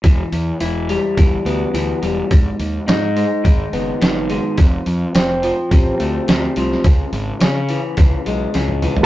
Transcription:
0.04 E1 E3, kick, open hi-hat
0.32 E2, open hi-hat
0.60 E1 E4, open hi-hat
0.89 G3, open hi-hat
1.17 G1 E3, kick, open hi-hat
1.45 D2 B3, open hi-hat
1.74 D2 E3, open hi-hat
2.03 E1 G3, open hi-hat
2.31 G#1 G#2, kick, open hi-hat
2.59 D#2, open hi-hat
2.88 G#2 D#4, snare, open hi-hat
3.16 G#3, open hi-hat
3.44 G#1 D#3, kick, open hi-hat
3.73 F#1 B3, open hi-hat
4.01 F#1 D#3, snare, open hi-hat
4.30 G#3, open hi-hat
4.58 F1 F2, kick, open hi-hat
4.86 F2, open hi-hat
5.15 F1 C4, snare, open hi-hat
5.43 F3, open hi-hat
5.71 A1 C3, kick, open hi-hat
6.00 D2 A3, open hi-hat
6.28 D2 C3, snare, open hi-hat
6.56 C2 F3, open hi-hat
6.71 snare
6.84 C#2 C#3, kick, open hi-hat
7.12 G#1, open hi-hat
7.41 C#3 C#4, snare, open hi-hat
7.69 E3, open hi-hat
7.97 C#2 C#3, kick, open hi-hat
8.26 B1 G#3, open hi-hat
8.54 C#2 C#3, snare, open hi-hat
8.68 high tom
8.82 E3, mid tom, open hi-hat
8.96 floor tom

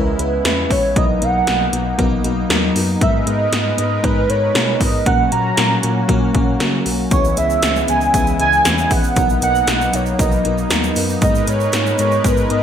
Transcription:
Already playing: C#2 C#3 G#3 B3 C#4 E4 A#4 B4
0.19 C#2 G#3 C#4 E4 B4, closed hi-hat
0.44 E2 G#3 C#4 E4 B4, snare, closed hi-hat
0.70 A#1 G#3 C#4 E4 B4 C#5, kick, open hi-hat
0.96 B1 F#3 A#3 B3 D#4 A#4 D#5, kick, closed hi-hat
1.21 B1 F#3 B3 D#4 A#4 F#5, closed hi-hat
1.47 B1 F#3 B3 D#4 A#4, snare, closed hi-hat
1.72 B1 F#3 B3 D#4 A#4, closed hi-hat
1.98 B1 F#3 B3 D#4 A#4, kick, closed hi-hat
2.24 B1 F#3 B3 D#4 A#4, closed hi-hat
2.49 D#2 F#3 B3 D#4 A#4, snare, closed hi-hat
2.75 F#2 F#3 B3 D#4 A#4, open hi-hat
3.01 G#2 G#3 B3 D#4 A#4 B4 E5, kick, closed hi-hat
3.26 G#2 G#3 B3 D#4 A#4 D#5, closed hi-hat
3.52 G#2 G#3 B3 D#4 A#4, snare, closed hi-hat
3.77 G#2 G#3 B3 D#4 A#4 D#5, closed hi-hat
4.03 G#2 G#3 B3 D#4 A#4 B4, kick, closed hi-hat
4.29 G#2 G#3 B3 D#4 A#4 C#5, closed hi-hat
4.54 B2 G#3 B3 D#4 A#4, snare, closed hi-hat
4.80 G#2 G#3 B3 D#4 A#4 D#5, kick, open hi-hat
5.05 A#2 F#3 A#3 C#4 F#4 A#4 F#5, kick, closed hi-hat
5.31 A#2 F#3 A#3 C#4 A#4 A#5, closed hi-hat
5.57 A#2 F#3 A#3 C#4 A#4, snare, closed hi-hat
5.82 A#2 F#3 A#3 C#4 A#4, closed hi-hat
6.08 A#2 F#3 A#3 C#4 A#4, kick, closed hi-hat
6.34 A#2 F#3 A#3 C#4 A#4, kick, closed hi-hat
6.60 C#3 F#3 A#3 C#4 A#4, snare, closed hi-hat
6.85 B1 F#3 A#3 C#4 A#4, open hi-hat
7.11 C#2 C#3 E3 G#3 B3 C#4 E4 G#4 C#5, kick, closed hi-hat, shaker
7.25 shaker
7.37 C#2 E3 B3 C#4 G#4 E5, closed hi-hat, shaker
7.50 shaker
7.62 C#2 E3 B3 C#4 G#4, snare, closed hi-hat, shaker
7.76 shaker
7.88 C#2 E3 B3 C#4 G#4 G#5, closed hi-hat, shaker
8.01 shaker
8.14 C#2 E3 B3 C#4 G#4 G#5, kick, closed hi-hat, shaker
8.27 shaker
8.39 C#2 E3 B3 C#4 G#4 G#5, closed hi-hat
8.53 shaker
8.64 E2 E3 B3 C#4 G#4, snare, closed hi-hat, shaker
8.78 shaker
8.90 A#1 E3 B3 C#4 G#4 F#5, kick, open hi-hat, shaker
9.04 shaker
9.16 B1 F#3 A#3 B3 D#4 A#4, kick, closed hi-hat, shaker
9.30 shaker
9.42 B1 F#3 B3 D#4 A#4 F#5, closed hi-hat, shaker
9.55 shaker
9.67 B1 F#3 B3 D#4 A#4, snare, closed hi-hat, shaker
9.81 shaker
9.93 B1 F#3 B3 D#4 A#4 C#5, closed hi-hat, shaker
10.06 shaker
10.18 B1 F#3 B3 D#4 A#4 D#5, kick, closed hi-hat, shaker
10.32 shaker
10.44 B1 F#3 B3 D#4 A#4, closed hi-hat
10.58 shaker
10.70 D#2 F#3 B3 D#4 A#4, snare, closed hi-hat, shaker
10.83 shaker
10.96 F#2 F#3 B3 D#4 A#4, open hi-hat, shaker
11.09 shaker
11.21 G#2 G#3 B3 D#4 A#4 B4 D#5, kick, closed hi-hat, shaker
11.35 shaker
11.47 G#2 G#3 B3 D#4 A#4 C#5, closed hi-hat, shaker
11.60 shaker
11.73 G#2 G#3 B3 D#4 A#4, snare, closed hi-hat, shaker
11.86 shaker
11.98 G#2 G#3 B3 D#4 A#4 C#5, closed hi-hat, shaker
12.11 shaker
12.24 G#2 G#3 B3 D#4 A#4 B4, kick, closed hi-hat, shaker
12.37 shaker
12.50 G#2 G#3 B3 D#4 A#4 D#5, closed hi-hat

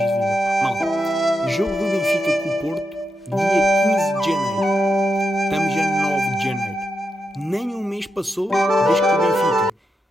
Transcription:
Already playing: G3 G5
0.20 G5
0.80 E3 E5
1.47 D5
3.32 G3
3.36 G5
3.98 A5
4.15 D6
4.20 B5
4.57 G3
4.62 G5
8.50 G3 G4 G5, high woodblock
8.54 G4
8.68 A4 A5
8.84 B4 B5
9.02 G4 G5
9.18 A4 A5
9.35 B4 B5
9.52 A4 A5

